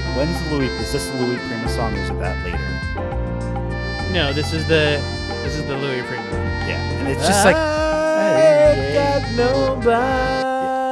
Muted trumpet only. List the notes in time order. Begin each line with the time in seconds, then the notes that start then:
Already playing: A#4
0.60 C5
1.38 A4
1.66 G4
1.96 A4
2.25 A4
2.54 C5
3.70 D5
4.29 E5
4.58 D5
5.46 A#4
5.75 G4
6.04 A4
6.33 A#4
8.37 G4
8.58 A#4
8.65 G#4
9.24 A#4
9.53 G#4
9.83 G4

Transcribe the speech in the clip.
When's the Louis? Is this the Louis Prima song, or is it that later? no this is the this is the louis prima Yeah, and it's just like I Hey, got nobody